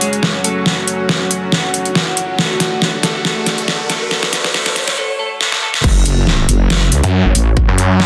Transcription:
Already playing: supersaw synth F#3 C#4 F#4, ambient pad F#4 C#5 F#5 B5, riser
0.01 clean electric guitar G#3 G#4, closed hi-hat
0.13 closed hi-hat
0.23 snare
0.44 clean electric guitar A3 A4, closed hi-hat
0.66 snare
0.88 closed hi-hat
1.09 snare
1.31 closed hi-hat
1.52 snare
1.74 closed hi-hat
1.85 closed hi-hat
1.95 snare
2.17 closed hi-hat
2.38 supersaw synth D3 A3 F#4, clean electric guitar A3 A4, snare
2.50 ambient pad D5
2.60 snare, closed hi-hat
2.82 snare
3.03 clean electric guitar A3 A4, snare, closed hi-hat
3.25 clean electric guitar A3 A4, snare
3.46 snare, closed hi-hat
3.58 closed hi-hat
3.68 snare
3.90 clean electric guitar A3 A4, snare, closed hi-hat
4.11 clean electric guitar A3 A4, snare
4.23 snare
4.33 snare, closed hi-hat
4.44 snare
4.54 clean electric guitar A3 A4, snare
4.66 snare
4.76 snare, closed hi-hat
4.88 snare
4.97 clean electric guitar A3 A4
5.19 clean electric guitar A3 A4
5.41 clean electric guitar A3 A4, snare
5.52 snare
5.62 clean electric guitar A3 A4
5.74 snare
5.84 wobble bass F#1, kick, crash
6.05 ambient pad C#5, closed hi-hat
6.27 snare
6.49 wobble bass F#1, closed hi-hat
6.70 snare
6.92 wobble bass C#2, closed hi-hat
7.03 detuned saw bass F#2, closed hi-hat
7.25 wobble bass G#1
7.35 wobble bass A1, closed hi-hat
7.57 kick
7.68 detuned saw bass F#2
7.78 closed hi-hat
8.00 snare

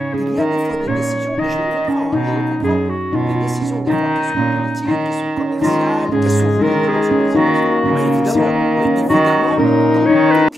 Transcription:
Already playing: cello C#3, clarinet C#5
0.14 handpan C#4, clarinet G#4
0.38 cello D#3, handpan D#4, clarinet A#4
0.88 cello A#2, handpan C#4, clarinet C#5
1.38 cello D#3, handpan D#4, clarinet D#5
1.88 handpan C#4, clarinet C#4
2.12 cello B2, handpan D#4, clarinet D#4
2.63 cello F#2, handpan C#4, clarinet G#4
2.89 clarinet F#4
3.12 cello B2, handpan D#4, clarinet F4
3.62 handpan C#4
3.87 cello D#3, handpan D#4, clarinet D#4
4.37 cello A#2, handpan C#4
4.86 cello D#3, handpan D#4
5.38 handpan C#4
5.60 cello D#3, french horn G#3, handpan D#4, clarinet F4
6.11 cello G#2, handpan C#4, clarinet G#4
6.61 cello D#3, handpan D#4, clarinet A#4
6.88 clarinet G#4
7.11 handpan C#4
7.34 cello D#3, french horn A#3, handpan D#4, clarinet F#4
7.85 cello C#3, handpan C#4
8.35 cello D#3, handpan D#4
8.85 handpan C#4
9.08 cello D#3, french horn D#4, handpan D#4, clarinet F#4
9.58 cello A#2, handpan C#4, clarinet A#4
10.06 cello D#3, handpan D#4, clarinet C#5
10.31 clarinet B4

